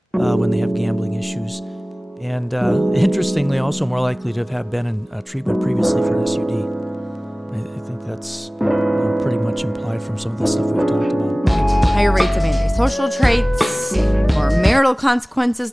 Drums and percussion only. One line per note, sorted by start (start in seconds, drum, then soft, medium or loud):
11.47 kick medium
11.47 shaker soft
11.68 shaker soft
11.82 kick medium
11.82 closed hi-hat medium
11.82 shaker soft
12.17 cross-stick loud
12.17 shaker medium
12.40 shaker soft
12.52 closed hi-hat medium
12.52 shaker soft
12.87 shaker medium
13.11 shaker soft
13.22 kick medium
13.22 closed hi-hat medium
13.22 shaker soft
13.58 cross-stick loud
13.58 shaker medium
13.81 shaker soft
13.94 closed hi-hat medium
13.94 shaker soft
14.29 kick loud
14.29 shaker soft
14.50 shaker soft
14.64 kick medium
14.64 closed hi-hat medium
14.64 shaker soft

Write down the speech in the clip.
uh, when they have gambling issues. And uh, interestingly, also more likely to have been in uh, treatment previously for an SUD. I, I think that's you know pretty much implied from some of the stuff we've talked about. Right. Higher rates of antisocial traits, more marital consequences.